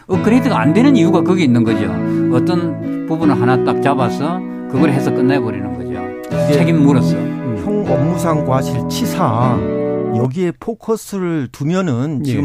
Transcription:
0.12 A2 E3 B3 C#4
0.16 E4
1.66 A2 E3 B3 C#4 E4
2.82 B3 C#4 E4
3.21 B2 F#3 B3 D#4 F#4
3.98 F#3 B3 D#4 F#4
4.76 B2 F#3 B3 D#4 F#4
5.92 B3 D#4 F#4
6.30 E2 B2 E3 B3 D4 G#4
7.07 E3 B3 D4 G#4
7.85 E2 B2 E3 B3 D4 G#4
9.01 E3 B3 D4 G#4
9.40 B2 F#3 A3 D4 F#4

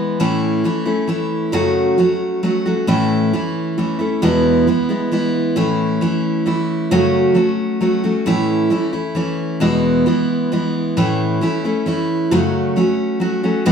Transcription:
Already playing: E3 G#3 B3 E4
0.20 A2 E3 A3 C#4 E4
0.64 E3 A3 C#4 E4
0.85 A3 C#4 E4
1.08 E3 A3 C#4 E4
1.52 F#2 C#3 F#3 A3 C#4 F#4
1.98 F#3 A3 C#4 F#4
2.43 F#3 A3 C#4 F#4
2.66 F#3 A3 C#4 F#4
2.87 A2 E3 A3 C#4 E4
3.33 E3 A3 C#4 E4
3.78 E3 A3 C#4 E4
3.99 A3 C#4 E4
4.22 E2 B2 E3 G#3 B3 E4
4.67 E3 G#3 B3 E4
4.89 E3 G#3 B3 E4
5.12 E3 G#3 B3 E4
5.56 A2 E3 A3 C#4 E4
6.01 E3 A3 C#4 E4
6.46 E3 A3 C#4 E4
6.91 F#2 C#3 F#3 A3 C#4 F#4
7.34 F#3 A3 C#4 F#4
7.81 F#3 A3 C#4 F#4
8.04 F#3 A3 C#4 F#4
8.26 A2 E3 A3 C#4 E4
8.70 E3 A3 C#4 E4
8.93 A3 C#4 E4
9.15 E3 A3 C#4 E4
9.60 E2 B2 E3 G#3 B3 E4
10.06 E3 G#3 B3 E4
10.52 E3 G#3 B3 E4
10.97 A2 E3 A3 C#4 E4
11.41 E3 A3 C#4 E4
11.64 A3 C#4 E4
11.86 E3 A3 C#4 E4
12.31 F#2 C#3 F#3 A3 C#4 F#4
12.76 F#3 A3 C#4 F#4
13.20 F#3 A3 C#4 F#4
13.43 F#3 A3 C#4 F#4
13.66 E2 B2 E3 G#3 B3 F#4

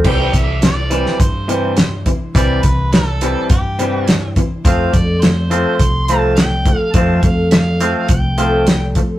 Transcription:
0.04 C2 C3 E3 G3 D4 C5 G5, kick, crash
0.33 C2 C3 E3 G3 D4 E4 C5 E5, kick, closed hi-hat
0.62 C3 E3 D5, snare, closed hi-hat
0.66 C5
0.90 C3 E3 G3, closed hi-hat
1.06 snare
1.20 G2 C3 E3 C5, kick, closed hi-hat
1.48 C3 E3 G3 D4 E4 C5, closed hi-hat
1.77 C3 E3 E4, snare, closed hi-hat
2.05 C3 E3 G3 D4 E4 C5, kick, closed hi-hat
2.34 C2 C3 E3 G3 D4 E4 C5 D5, kick, closed hi-hat
2.62 C2 C3 E3 G3 D4 E4 B4, kick, closed hi-hat
2.92 C3 E3 G3 A4, snare, closed hi-hat
3.21 C3 E3 G3, closed hi-hat
3.49 G2 C3 E3 G4, kick, closed hi-hat
3.78 C3 E3 G3 D4 E4 C5, closed hi-hat
4.06 C3 E3 G3 E4 F4 C5, snare, closed hi-hat
4.35 C3 E3 G3 D4 E4 C5, kick, closed hi-hat
4.64 F2 F3 G3 A3 C4 G4 A4 F5, kick, closed hi-hat
4.93 F2 F3 A3 C4 G4 A4 D5, kick, closed hi-hat
5.21 F3 G3 A3 C4 G4 A4 C5, snare, closed hi-hat
5.50 F3 A3 C4, closed hi-hat
5.79 C2 F3 A3 C6, kick, closed hi-hat
6.06 F3 A3 C4 G4 A4 A5, closed hi-hat
6.11 C4
6.35 F3 A3 G5, snare, closed hi-hat
6.66 F3 A3 C4 G4 A4, kick, closed hi-hat
6.78 F5
6.93 F2 F3 G3 A3 C4 G4 A4 A5, kick, closed hi-hat
7.22 F2 F3 A3 G4 A4 F5, kick, closed hi-hat
7.26 C4
7.51 F3 G3 A3 C4 G4 F5, snare, closed hi-hat
7.80 F3 A3 C4, closed hi-hat
8.08 C2 F3 A3 G5, kick, closed hi-hat
8.38 F3 A3 C4 G4 A4, closed hi-hat
8.67 F3 C4, snare, closed hi-hat
8.95 F3 A3 G4 A4, kick, closed hi-hat
8.99 C4

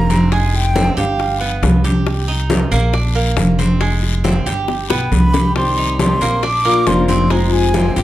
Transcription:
Already playing: F1 A#5
0.10 C4, high conga, short guiro
0.32 G#3 G#5, high bongo, high conga, long guiro
0.54 G5, high bongo, high conga
0.76 C4, high bongo, high conga, short guiro
0.97 G1 G4 F5, high bongo, short guiro
1.19 high bongo, high conga, long guiro
1.41 B3, high bongo, high conga
1.63 C2, high bongo, low bongo, high conga, short guiro
1.84 G4, high conga, short guiro
2.06 high bongo, high conga, long guiro
2.28 D#4, high conga
2.50 high bongo, high conga, short guiro
2.72 A#1 A#3, high conga, short guiro
2.93 D4, high bongo, high conga, long guiro
3.15 A#3, high conga
3.37 F1, high bongo, low bongo, high conga, short guiro
3.59 C4, high conga, short guiro
3.81 G#3, high bongo, high conga, long guiro
4.03 high bongo, high conga
4.24 C4, high bongo, high conga, short guiro
4.46 G1 G4, high bongo, short guiro
4.68 high bongo, high conga, long guiro
4.90 B1 B3 G5, high bongo, high conga
5.12 C2 B5, low bongo, high conga, short guiro
5.33 G4, low bongo, high conga, short guiro
5.56 C3 D#3 G3 C4 G4 C6, high bongo, high conga, long guiro
5.78 D#4, high conga
5.99 C3 D#3 G3 C4 G4 C6, high bongo, high conga, short guiro
6.21 A#1 G3 A#3 C4 G4, high conga, short guiro
6.43 D4 D6, muted nylon-string guitar stroke, high bongo, high conga, long guiro
6.65 A#3 D4 F4, high conga
6.87 F1 F3 A#3 D4 F4 C6, high bongo, low bongo, high conga, short guiro
7.08 C4 C6, high conga, short guiro
7.30 C3 F3 G#3 C4 F4 A#5, high bongo, high conga, long guiro
7.52 G#5, high bongo, high conga
7.74 C3 F3 G#3 C4 F4, high bongo, high conga, short guiro
7.96 G1 G#3 C4 F4 G4 G5, high bongo, short guiro

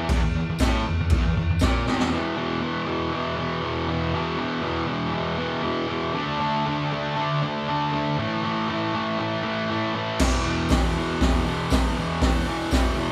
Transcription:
0.09 E2, kick, crash
0.24 E2
0.36 E2
0.50 E2
0.59 A2, kick, snare, tambourine, crash
0.87 E2
1.00 E2
1.10 E2, kick, crash
1.26 E2
1.37 E2
1.50 E2
1.59 A#2, kick, snare, tambourine, crash
1.87 E2, snare
2.00 snare
2.11 E2 B2 E3
2.36 E2 B2 E3
2.61 E2 B2 E3
2.87 E2 B2 E3
3.13 E2 B2 E3
3.36 E2 B2 E3
3.62 E2 B2 E3
3.88 E2 B2 E3
4.14 E2 B2 E3
4.38 E2 B2 E3
4.63 E2 B2 E3
4.87 E2 B2 E3
5.13 E2 B2 E3
5.38 E2 B2 E3
5.62 E2 B2 E3
5.87 E2 B2 E3
6.14 D3 A3 D4
6.40 D3 A3 D4
6.66 D3 A3 D4
6.92 D3 A3 D4
7.16 D3 A3 D4
7.43 D3 A3 D4
7.68 D3 A3 D4
7.93 D3 A3 D4
8.18 A2 E3 A3
8.44 A2 E3 A3
8.69 A2 E3 A3
8.93 A2 E3 A3
9.18 A2 E3 A3
9.44 A2 E3 A3
9.70 A2 E3 A3
9.94 A2 E3 A3
10.19 E2 B2 E3, kick, snare, crash
10.45 E2 B2 E3
10.69 E2 B2 E3, kick, snare, open hi-hat, tambourine
10.97 E2 B2 E3
11.21 E2 B2 E3, kick, snare, open hi-hat
11.45 E2 B2 E3
11.70 E2 B2 E3, kick, snare, open hi-hat, tambourine
11.98 E2 B2 E3
12.21 E2 B2 E3, kick, snare, open hi-hat
12.47 E2 B2 E3
12.71 E2 B2 E3, kick, snare, open hi-hat, tambourine
12.97 E2 B2 E3

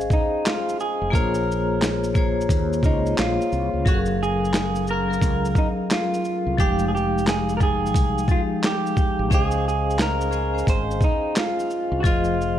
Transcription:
Already playing: C#4 G#4 C5 D#5 F5 G#5
0.01 shaker
0.10 D#4, kick, shaker
0.46 F4, snare, clap, closed hi-hat, shaker
0.69 shaker
0.80 G#4, shaker
1.01 F1
1.10 A#1 A#3 F4 G#4 C5 C#5, kick
1.15 A#4, closed hi-hat, shaker
1.34 shaker
1.52 shaker
1.82 snare, clap, closed hi-hat, shaker
2.04 shaker
2.14 A#3 F4 G#4 C5 C#5, kick, shaker
2.41 shaker
2.49 D#2, kick, closed hi-hat, shaker
2.73 shaker
2.83 C#2 A#3 D#4 F4 G#4 C5 C#5, kick, shaker
3.06 shaker
3.18 A#1 F4, snare, clap, closed hi-hat, shaker
3.41 shaker
3.52 C2, shaker
3.74 C#2
3.85 F#1 F#3 C#4 F#4 G#4 A4 F5, kick, closed hi-hat, shaker
3.94 A#4
4.06 shaker
4.23 G#4, shaker
4.45 shaker
4.54 snare, clap, closed hi-hat, shaker
4.75 shaker
4.87 F#3 C#4 G#4 A#4, shaker
4.92 A#4 F5
5.08 F#3 C#4 G#4 A#4 F5
5.13 shaker
5.22 C#2, kick, closed hi-hat, shaker
5.45 shaker
5.55 D#4, kick, shaker
5.91 F4, snare, clap, closed hi-hat, shaker
6.14 shaker
6.25 shaker
6.47 C2
6.57 F1 F3 G#3 D#4 G4 F5, kick, closed hi-hat, shaker
6.79 shaker
6.88 G#4
6.95 G4, shaker
7.18 shaker
7.27 G#4, snare, clap, closed hi-hat, shaker
7.49 shaker
7.57 F3 D#4 G#4 A#4 G5, kick, shaker
7.62 G#4 G#5
7.86 shaker
7.94 C2, kick, closed hi-hat, shaker
8.18 shaker
8.28 F3 G#3 D#4 F4 G4 F5, kick, shaker
8.63 G4, snare, clap, closed hi-hat, shaker
8.86 shaker
8.97 kick, shaker
9.19 G#1
9.30 C#2 C#4 G#4 C5 D#5 F5, kick, closed hi-hat, shaker
9.34 G#4
9.51 shaker
9.68 G#4, shaker
9.90 shaker
9.99 A#4, snare, clap, closed hi-hat, shaker
10.21 shaker
10.30 C#4 G#4 C5 D#5 G#5, shaker
10.53 C#4 G#4 C5 D#5 G#5
10.58 shaker
10.67 G#1 C5, kick, closed hi-hat, shaker
10.91 shaker
11.01 D#4, kick, shaker
11.36 F4, snare, clap, closed hi-hat, shaker
11.60 shaker
11.70 shaker
11.92 C2
12.00 F3 F4 F#4, kick
12.04 F1 F4 G#4 C5 D#5, closed hi-hat, shaker
12.24 shaker
12.41 shaker

